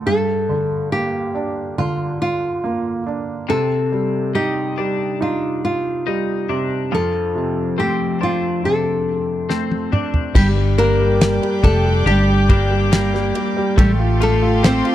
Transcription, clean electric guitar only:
3.49 C3
4.35 D#4
4.78 D4
6.07 D#4
6.49 D4
6.92 F3
7.78 C4
8.21 D4
9.49 C4
9.92 D4
10.36 G2
10.78 D4
11.63 D4
12.06 G4
12.49 A#3 D4 G4
12.92 A#3
13.78 A3
14.21 F4
14.63 C4

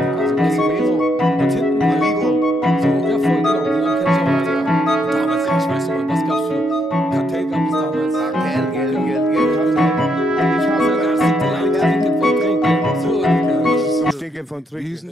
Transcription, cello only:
Already playing: C#3
0.37 E3
0.78 B3
1.20 E3
1.39 C#3
1.81 E3
2.22 B3
2.63 E3
2.83 C#3
3.23 E3
3.65 C#4
4.06 E3
4.26 C#3
4.67 E3
5.08 C#4
5.49 E3
5.69 C#3
6.09 E3
6.50 C#4
6.91 E3
7.11 C#3
7.53 E3
7.93 C4
8.34 F#3
8.55 C3
8.95 F#3
9.37 B3
9.77 E3
9.98 C#3
10.38 E3
10.80 B3
11.21 E3
11.41 C#3
11.82 E3
12.23 B3
12.64 E3
12.84 C#3
13.24 E3
13.65 B3
14.06 E3

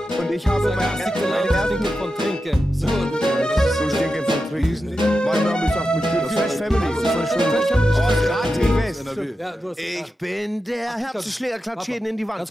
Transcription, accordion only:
0.44 G#4
0.63 B4
0.79 F#5
1.05 E5
1.12 D#5
1.22 C#5
1.47 B4
1.72 A#4
1.83 G#4
2.87 A#4
2.98 A#4
3.11 A#4
3.23 C#5
3.41 D#5
3.58 C#5
3.65 B4
3.72 C#5
3.92 C#5
5.01 C5
5.34 C#5 D#5
5.44 D#5
5.54 F#5
5.70 E5
6.03 E5
6.70 G4
6.87 A#4
7.04 E5
7.30 D#5
7.38 C#5
7.74 B4
8.62 G#4

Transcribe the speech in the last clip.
Und ich habe mein, ah, er- sickte meine Land, ersten... stinken von Trinken. So, Dicker, Alter. das ist- So stinken von Trinken. die? Mein Name ist Ahmed Gül. Fresh Family. Das nicht Fresh Fresh Family. Family. Oh. Rating West. Ja, du hast Ich bin der Herzschläger, klatsch jeden in die Ganz Wand.